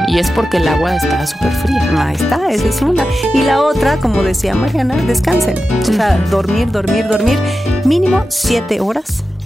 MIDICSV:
0, 0, Header, 1, 5, 480
1, 0, Start_track
1, 0, Key_signature, 0, "minor"
1, 0, Tempo, 390879
1, 290, Time_signature, 3, 2, 24, 8
1, 10686, End_track
2, 0, Start_track
2, 0, Title_t, "Accordion"
2, 0, Program_c, 0, 21
2, 145, Note_on_c, 0, 81, 97
2, 575, Note_off_c, 0, 81, 0
2, 615, Note_on_c, 0, 81, 108
2, 1050, Note_off_c, 0, 81, 0
2, 1096, Note_on_c, 0, 79, 99
2, 1530, Note_off_c, 0, 79, 0
2, 1564, Note_on_c, 0, 80, 95
2, 2004, Note_off_c, 0, 80, 0
2, 2046, Note_on_c, 0, 80, 118
2, 2485, Note_off_c, 0, 80, 0
2, 10686, End_track
3, 0, Start_track
3, 0, Title_t, "Steel-string acoustic guitar"
3, 0, Program_c, 1, 25
3, 3661, Note_on_c, 1, 71, 79
3, 3947, Note_off_c, 1, 71, 0
3, 3969, Note_on_c, 1, 69, 83
3, 4407, Note_off_c, 1, 69, 0
3, 6539, Note_on_c, 1, 75, 94
3, 6824, Note_off_c, 1, 75, 0
3, 6829, Note_on_c, 1, 73, 95
3, 7276, Note_off_c, 1, 73, 0
3, 8441, Note_on_c, 1, 76, 84
3, 8737, Note_off_c, 1, 76, 0
3, 8745, Note_on_c, 1, 75, 89
3, 8921, Note_off_c, 1, 75, 0
3, 8936, Note_on_c, 1, 74, 77
3, 10323, Note_off_c, 1, 74, 0
3, 10686, End_track
4, 0, Start_track
4, 0, Title_t, "Steel-string acoustic guitar"
4, 0, Program_c, 2, 25
4, 288, Note_on_c, 2, 50, 68
4, 296, Note_on_c, 2, 53, 79
4, 298, Note_on_c, 2, 60, 74
4, 302, Note_on_c, 2, 62, 76
4, 303, Note_on_c, 2, 69, 81
4, 550, Note_off_c, 2, 50, 0
4, 554, Note_off_c, 2, 53, 0
4, 555, Note_off_c, 2, 60, 0
4, 557, Note_off_c, 2, 62, 0
4, 558, Note_off_c, 2, 69, 0
4, 770, Note_on_c, 2, 50, 87
4, 778, Note_on_c, 2, 53, 90
4, 779, Note_on_c, 2, 60, 93
4, 787, Note_on_c, 2, 62, 93
4, 788, Note_on_c, 2, 69, 110
4, 908, Note_off_c, 2, 50, 0
4, 912, Note_off_c, 2, 53, 0
4, 912, Note_off_c, 2, 60, 0
4, 916, Note_off_c, 2, 62, 0
4, 917, Note_off_c, 2, 69, 0
4, 1251, Note_on_c, 2, 50, 92
4, 1256, Note_on_c, 2, 53, 92
4, 1260, Note_on_c, 2, 62, 101
4, 1262, Note_on_c, 2, 60, 97
4, 1264, Note_on_c, 2, 69, 101
4, 1388, Note_off_c, 2, 50, 0
4, 1391, Note_off_c, 2, 53, 0
4, 1393, Note_off_c, 2, 62, 0
4, 1394, Note_off_c, 2, 60, 0
4, 1395, Note_off_c, 2, 69, 0
4, 1729, Note_on_c, 2, 52, 69
4, 1737, Note_on_c, 2, 59, 74
4, 1744, Note_on_c, 2, 68, 76
4, 1745, Note_on_c, 2, 62, 71
4, 1990, Note_off_c, 2, 52, 0
4, 1994, Note_off_c, 2, 59, 0
4, 1998, Note_off_c, 2, 62, 0
4, 1998, Note_off_c, 2, 68, 0
4, 2209, Note_on_c, 2, 59, 92
4, 2211, Note_on_c, 2, 52, 95
4, 2212, Note_on_c, 2, 62, 102
4, 2219, Note_on_c, 2, 68, 102
4, 2347, Note_off_c, 2, 59, 0
4, 2348, Note_off_c, 2, 52, 0
4, 2349, Note_off_c, 2, 62, 0
4, 2352, Note_off_c, 2, 68, 0
4, 2696, Note_on_c, 2, 52, 85
4, 2697, Note_on_c, 2, 59, 104
4, 2702, Note_on_c, 2, 62, 103
4, 2704, Note_on_c, 2, 68, 108
4, 2831, Note_off_c, 2, 52, 0
4, 2831, Note_off_c, 2, 59, 0
4, 2834, Note_off_c, 2, 62, 0
4, 2835, Note_off_c, 2, 68, 0
4, 3155, Note_on_c, 2, 52, 65
4, 3161, Note_on_c, 2, 55, 76
4, 3163, Note_on_c, 2, 60, 74
4, 3165, Note_on_c, 2, 64, 72
4, 3171, Note_on_c, 2, 69, 72
4, 3423, Note_off_c, 2, 52, 0
4, 3426, Note_off_c, 2, 55, 0
4, 3427, Note_off_c, 2, 60, 0
4, 3428, Note_off_c, 2, 64, 0
4, 3431, Note_off_c, 2, 69, 0
4, 3634, Note_on_c, 2, 52, 82
4, 3637, Note_on_c, 2, 55, 89
4, 3640, Note_on_c, 2, 60, 91
4, 3644, Note_on_c, 2, 69, 96
4, 3647, Note_on_c, 2, 64, 88
4, 3779, Note_off_c, 2, 52, 0
4, 3781, Note_off_c, 2, 55, 0
4, 3783, Note_off_c, 2, 60, 0
4, 3784, Note_off_c, 2, 69, 0
4, 3786, Note_off_c, 2, 64, 0
4, 4122, Note_on_c, 2, 52, 88
4, 4128, Note_on_c, 2, 55, 91
4, 4130, Note_on_c, 2, 60, 98
4, 4134, Note_on_c, 2, 64, 90
4, 4134, Note_on_c, 2, 69, 96
4, 4264, Note_off_c, 2, 52, 0
4, 4267, Note_off_c, 2, 55, 0
4, 4268, Note_off_c, 2, 60, 0
4, 4270, Note_off_c, 2, 64, 0
4, 4270, Note_off_c, 2, 69, 0
4, 4605, Note_on_c, 2, 53, 70
4, 4610, Note_on_c, 2, 60, 70
4, 4613, Note_on_c, 2, 64, 73
4, 4621, Note_on_c, 2, 69, 81
4, 4868, Note_off_c, 2, 53, 0
4, 4871, Note_off_c, 2, 60, 0
4, 4872, Note_off_c, 2, 64, 0
4, 4876, Note_off_c, 2, 69, 0
4, 5079, Note_on_c, 2, 53, 84
4, 5082, Note_on_c, 2, 60, 94
4, 5086, Note_on_c, 2, 64, 103
4, 5090, Note_on_c, 2, 69, 99
4, 5222, Note_off_c, 2, 53, 0
4, 5224, Note_off_c, 2, 60, 0
4, 5226, Note_off_c, 2, 64, 0
4, 5228, Note_off_c, 2, 69, 0
4, 5557, Note_on_c, 2, 53, 93
4, 5564, Note_on_c, 2, 60, 83
4, 5570, Note_on_c, 2, 64, 92
4, 5571, Note_on_c, 2, 69, 100
4, 5701, Note_off_c, 2, 53, 0
4, 5705, Note_off_c, 2, 60, 0
4, 5708, Note_off_c, 2, 64, 0
4, 5708, Note_off_c, 2, 69, 0
4, 6041, Note_on_c, 2, 54, 66
4, 6043, Note_on_c, 2, 47, 75
4, 6044, Note_on_c, 2, 57, 80
4, 6049, Note_on_c, 2, 63, 82
4, 6055, Note_on_c, 2, 66, 74
4, 6306, Note_off_c, 2, 54, 0
4, 6307, Note_off_c, 2, 47, 0
4, 6308, Note_off_c, 2, 57, 0
4, 6310, Note_off_c, 2, 63, 0
4, 6313, Note_off_c, 2, 66, 0
4, 6518, Note_on_c, 2, 47, 86
4, 6523, Note_on_c, 2, 54, 84
4, 6528, Note_on_c, 2, 57, 95
4, 6530, Note_on_c, 2, 66, 95
4, 6532, Note_on_c, 2, 63, 92
4, 6662, Note_off_c, 2, 47, 0
4, 6664, Note_off_c, 2, 54, 0
4, 6667, Note_off_c, 2, 57, 0
4, 6668, Note_off_c, 2, 66, 0
4, 6669, Note_off_c, 2, 63, 0
4, 6990, Note_on_c, 2, 47, 90
4, 6994, Note_on_c, 2, 57, 92
4, 6995, Note_on_c, 2, 54, 98
4, 7002, Note_on_c, 2, 66, 99
4, 7004, Note_on_c, 2, 63, 99
4, 7138, Note_off_c, 2, 47, 0
4, 7140, Note_off_c, 2, 54, 0
4, 7140, Note_off_c, 2, 57, 0
4, 7144, Note_off_c, 2, 66, 0
4, 7145, Note_off_c, 2, 63, 0
4, 7483, Note_on_c, 2, 52, 68
4, 7492, Note_on_c, 2, 59, 71
4, 7493, Note_on_c, 2, 62, 74
4, 7497, Note_on_c, 2, 68, 80
4, 7747, Note_off_c, 2, 52, 0
4, 7752, Note_off_c, 2, 59, 0
4, 7752, Note_off_c, 2, 62, 0
4, 7754, Note_off_c, 2, 68, 0
4, 7957, Note_on_c, 2, 52, 90
4, 7962, Note_on_c, 2, 59, 85
4, 7963, Note_on_c, 2, 68, 97
4, 7965, Note_on_c, 2, 62, 92
4, 8101, Note_off_c, 2, 52, 0
4, 8104, Note_off_c, 2, 59, 0
4, 8105, Note_off_c, 2, 68, 0
4, 8106, Note_off_c, 2, 62, 0
4, 8450, Note_on_c, 2, 52, 80
4, 8450, Note_on_c, 2, 59, 84
4, 8455, Note_on_c, 2, 62, 97
4, 8458, Note_on_c, 2, 68, 97
4, 8588, Note_off_c, 2, 52, 0
4, 8588, Note_off_c, 2, 59, 0
4, 8590, Note_off_c, 2, 62, 0
4, 8592, Note_off_c, 2, 68, 0
4, 8914, Note_on_c, 2, 50, 67
4, 8920, Note_on_c, 2, 53, 73
4, 8920, Note_on_c, 2, 59, 81
4, 8923, Note_on_c, 2, 62, 79
4, 8928, Note_on_c, 2, 67, 71
4, 9183, Note_off_c, 2, 50, 0
4, 9186, Note_off_c, 2, 53, 0
4, 9186, Note_off_c, 2, 59, 0
4, 9187, Note_off_c, 2, 62, 0
4, 9190, Note_off_c, 2, 67, 0
4, 9396, Note_on_c, 2, 50, 84
4, 9400, Note_on_c, 2, 53, 88
4, 9401, Note_on_c, 2, 62, 97
4, 9404, Note_on_c, 2, 59, 91
4, 9406, Note_on_c, 2, 67, 96
4, 9541, Note_off_c, 2, 50, 0
4, 9543, Note_off_c, 2, 53, 0
4, 9544, Note_off_c, 2, 62, 0
4, 9545, Note_off_c, 2, 59, 0
4, 9546, Note_off_c, 2, 67, 0
4, 9886, Note_on_c, 2, 50, 87
4, 9888, Note_on_c, 2, 53, 86
4, 9896, Note_on_c, 2, 59, 91
4, 9899, Note_on_c, 2, 67, 95
4, 9900, Note_on_c, 2, 62, 97
4, 10026, Note_off_c, 2, 50, 0
4, 10027, Note_off_c, 2, 53, 0
4, 10031, Note_off_c, 2, 59, 0
4, 10032, Note_off_c, 2, 67, 0
4, 10033, Note_off_c, 2, 62, 0
4, 10362, Note_on_c, 2, 53, 71
4, 10367, Note_on_c, 2, 60, 74
4, 10372, Note_on_c, 2, 69, 83
4, 10373, Note_on_c, 2, 62, 71
4, 10627, Note_off_c, 2, 53, 0
4, 10629, Note_off_c, 2, 60, 0
4, 10632, Note_off_c, 2, 62, 0
4, 10632, Note_off_c, 2, 69, 0
4, 10686, End_track
5, 0, Start_track
5, 0, Title_t, "Upright bass"
5, 0, Program_c, 3, 32
5, 284, Note_on_c, 3, 38, 94
5, 1438, Note_off_c, 3, 38, 0
5, 1732, Note_on_c, 3, 40, 94
5, 2883, Note_off_c, 3, 40, 0
5, 3169, Note_on_c, 3, 33, 88
5, 4321, Note_off_c, 3, 33, 0
5, 4606, Note_on_c, 3, 29, 86
5, 4991, Note_off_c, 3, 29, 0
5, 5087, Note_on_c, 3, 31, 85
5, 5496, Note_off_c, 3, 31, 0
5, 5565, Note_on_c, 3, 33, 81
5, 5975, Note_off_c, 3, 33, 0
5, 6049, Note_on_c, 3, 35, 91
5, 7201, Note_off_c, 3, 35, 0
5, 7478, Note_on_c, 3, 40, 96
5, 8634, Note_off_c, 3, 40, 0
5, 8922, Note_on_c, 3, 43, 92
5, 10077, Note_off_c, 3, 43, 0
5, 10366, Note_on_c, 3, 41, 96
5, 10686, Note_off_c, 3, 41, 0
5, 10686, End_track
0, 0, End_of_file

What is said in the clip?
Y es porque el agua está súper fría. Ahí está, esa es una. Y la otra, como decía Mariana, descansen. O sea, dormir, dormir, dormir. Mínimo siete horas